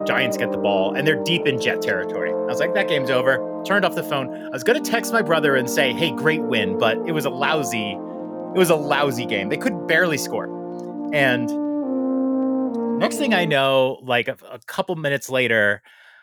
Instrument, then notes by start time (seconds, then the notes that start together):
french horn
Already playing: D#3 G3 D4 D#5
0.35 C5
0.55 A#4
1.34 F3 A3 D#4 A4
2.16 C5
4.66 G3 A#3 D4
5.53 A#4
6.40 F3 A4
7.04 G4
7.24 A3 C4 F4
7.92 D#4
8.15 A#2 F3 D#4
9.07 A#3 D4
10.94 D4
11.82 A#2 C4 F4 A#4
12.28 D#4
12.69 A#3 D4
13.12 A3